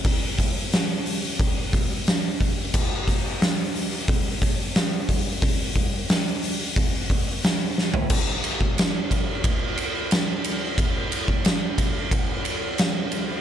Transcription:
\new DrumStaff \with { instrumentName = "Drums" } \drummode { \time 4/4 \tempo 4 = 90 <hho bd>8 <hho bd>8 <hho sn>8 hho8 <hho bd>8 <hho bd>8 <hho sn>8 <hho bd>8 | <cymc bd>8 <hho bd>8 <hho sn>8 hho8 <hho bd>8 <hho bd>8 <hho sn>8 <hho bd>8 | <hho bd>8 <hho bd>8 <hho sn>8 hho8 <hho bd>8 <hho bd>8 <hho sn>8 sn16 tomfh16 | <cymc bd>8 cymr16 bd16 <cymr sn>8 <bd cymr>8 <bd cymr>8 cymr8 <cymr sn>8 cymr8 |
<bd cymr>8 cymr16 bd16 <cymr sn>8 <bd cymr>8 <bd cymr>8 cymr8 <cymr sn>8 cymr8 | }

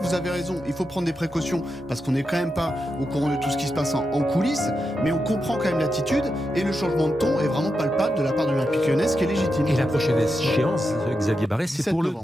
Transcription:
\new Staff \with { instrumentName = "Grand piano" } { \time 6/8 \key des \major \tempo 4. = 54 << { des''4. r4 ees''8 | f''8. ges''16 f''8 ees''8 des''8 f''8 | ees''8. c''16 ees''8 des''4 bes'8 | c''8. ees''16 des''8 c''8 bes'8 des''8 |
c''8. bes'16 des''8 c''4 r8 | } \\ { des,4. <aes des' f'>4. | des,16 aes16 des'16 aes'16 des'16 aes'16 des'16 aes'16 des'16 aes16 aes,16 aes16 | c,16 aes16 ges'16 aes'16 ges'16 aes'16 des,16 aes16 f'16 aes'16 f'16 aes'16 | aes,,16 aes16 ees'16 aes'16 ees'16 aes'16 ees'16 aes'16 ees'16 aes16 ees,16 aes16 |
g,,16 ees16 ees'8 ees'16 bes'16 aes,,16 ees16 ees'16 aes'16 ees'16 aes'16 | } >> }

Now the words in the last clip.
Vous avez raison il faut prendre des précautions parce qu'on n'est quand même pas au courant de tout ce qui se passe en, en coulisses mais on comprend quand même l'attitude et le changement de ton est vraiment palpable de la part de l'Olympique Lyonnais ce qui est légitime. Et la prochaine échéance, Xavier Barré, c'est 17 pour novembre.